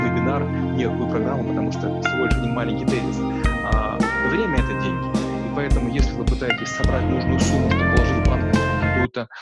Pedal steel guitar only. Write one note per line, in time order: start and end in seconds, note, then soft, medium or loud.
0.00 0.29 F4 medium
2.05 3.45 F5 loud
3.46 3.98 D#5 medium
4.03 4.55 A#4 medium
4.59 6.24 C5 medium
6.50 6.56 F5 medium
6.58 7.71 D#5 medium
7.71 8.33 D5 loud
8.33 8.56 C5 loud
8.56 8.84 C5 medium
8.83 9.05 F4 medium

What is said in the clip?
вебинар, ни какую программу, потому что это всего лишь один маленький тезис. А, время– это деньги. И поэтому, если вы пытаетесь собрать нужную сумму, чтобы положить в банк какую-то